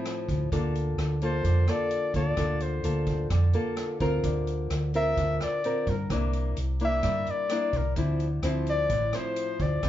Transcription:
Already playing: nylon-string guitar A2 F3 C4 E4
0.05 cross-stick, closed hi-hat
0.29 fingered electric bass D2, kick, closed hi-hat
0.52 fingered electric bass D2, nylon-string guitar D3 A#3 F4 A4, kick, closed hi-hat
0.75 closed hi-hat
0.98 fingered electric bass D2, cross-stick, closed hi-hat
1.22 nylon-string guitar A#3 F4 A4, flugelhorn C5, closed hi-hat
1.44 fingered electric bass F2, nylon-string guitar D3, kick, closed hi-hat
1.68 nylon-string guitar A#3 F4 A4, flugelhorn D5, cross-stick, closed hi-hat
1.91 closed hi-hat
2.14 fingered electric bass D2, nylon-string guitar A#3 F4 A4, flugelhorn D5, kick, closed hi-hat
2.37 fingered electric bass D2, nylon-string guitar D3 A#3 F4 A4, kick, cross-stick, closed hi-hat
2.60 flugelhorn C5, closed hi-hat
2.84 fingered electric bass D2, nylon-string guitar A#3 F4 A4, closed hi-hat
3.06 kick, closed hi-hat
3.30 fingered electric bass F2, nylon-string guitar D3, kick, cross-stick, closed hi-hat
3.53 nylon-string guitar A#3 F4 A4, closed hi-hat
3.77 cross-stick, closed hi-hat
4.00 fingered electric bass D2, nylon-string guitar C4 F4 A#4, kick, closed hi-hat
4.24 fingered electric bass D2, nylon-string guitar D3, kick, closed hi-hat
4.47 closed hi-hat
4.70 fingered electric bass D2, cross-stick, closed hi-hat
4.94 nylon-string guitar C4 F4 A#4, flugelhorn E5, closed hi-hat
5.17 fingered electric bass D2, nylon-string guitar D3, kick, closed hi-hat
5.41 flugelhorn D5, cross-stick, closed hi-hat
5.64 nylon-string guitar C4 F4 A#4, closed hi-hat
5.87 fingered electric bass G2, flugelhorn A#4, kick, closed hi-hat
6.10 fingered electric bass C2, nylon-string guitar C3 A#3 D4 E4, kick, cross-stick, closed hi-hat
6.33 closed hi-hat
6.57 fingered electric bass C2, closed hi-hat
6.80 nylon-string guitar A#3 D4 E4, closed hi-hat
6.85 flugelhorn E5
7.03 fingered electric bass G2, nylon-string guitar G3, kick, cross-stick, closed hi-hat
7.27 closed hi-hat
7.31 flugelhorn D5
7.49 nylon-string guitar A#3 D4 E4, cross-stick, closed hi-hat
7.73 fingered electric bass C2, kick, closed hi-hat
7.77 flugelhorn A#4
7.96 fingered electric bass D2, nylon-string guitar D3 F3 C4 E4, kick, closed hi-hat
8.20 closed hi-hat
8.43 fingered electric bass D2, nylon-string guitar F3 C4 E4, cross-stick, closed hi-hat
8.66 flugelhorn D5, closed hi-hat
8.90 fingered electric bass A1, nylon-string guitar A2, kick, closed hi-hat
9.13 nylon-string guitar F3 C4 E4, flugelhorn C5, cross-stick, closed hi-hat
9.36 closed hi-hat
9.60 fingered electric bass D2, flugelhorn D5, kick, closed hi-hat
9.83 fingered electric bass D2, nylon-string guitar D3 F3 C4 E4, kick, cross-stick, closed hi-hat

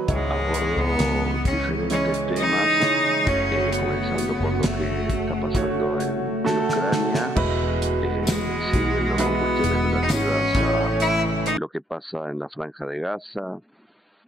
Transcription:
Already playing: grand piano F#3 D#4 G#4 B4
0.08 fingered electric bass C#2, grand piano G#2 G#3 E4 C#5, analog synth pad C#3 E3 G#3, kick, closed hi-hat
0.12 cello G#3
0.54 closed hi-hat
0.77 fingered electric bass C#2, cello B3
0.99 fingered electric bass C#2, snare, closed hi-hat
1.45 cello C#4, kick, closed hi-hat
1.90 grand piano E3 G#3 C#5, cello C#4, closed hi-hat
2.14 closed hi-hat
2.36 cello D#4, closed hi-hat
2.80 grand piano E3 G#3 C#5, snare, closed hi-hat
3.26 fingered electric bass F#1, grand piano C#3 A3 F#4 C#5, analog synth pad A3 F#4, cello C#4, kick, closed hi-hat
3.72 cello B3, closed hi-hat
4.18 closed hi-hat
4.40 fingered electric bass F#1
4.63 fingered electric bass F#1, cello A3, snare, closed hi-hat
5.10 kick, closed hi-hat
5.55 grand piano A3 F#4 C#5, kick, closed hi-hat
6.00 closed hi-hat
6.44 grand piano A3 F#4 A4, snare
6.69 snare
6.92 snare
7.15 snare
7.36 fingered electric bass E1, grand piano B2 G#3 E4 F#4 B4, analog synth pad E3 G#3 F#4, kick, crash
7.82 closed hi-hat
8.23 cello A3, tambourine
8.27 cello G#3, snare, closed hi-hat
8.73 fingered electric bass B1, kick, closed hi-hat
9.18 grand piano G#3 E4 F#4 B4, cello B3, closed hi-hat
9.64 fingered electric bass E1, closed hi-hat
10.03 cello D#4
10.09 fingered electric bass G#1, cello C#4, snare, closed hi-hat, tambourine
10.55 fingered electric bass A1, grand piano A2 E3 A3 C#4 C#5, analog synth pad C#3 E3 A3, kick, snare, closed hi-hat
11.00 cello E4, closed hi-hat
11.46 cello D#4, closed hi-hat

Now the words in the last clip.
abordó diferentes temas, eh, comenzando por lo que está pasando en, en Ucrania, eh, siguiendo con cuestiones relativas a lo que pasa en la franja de Gaza,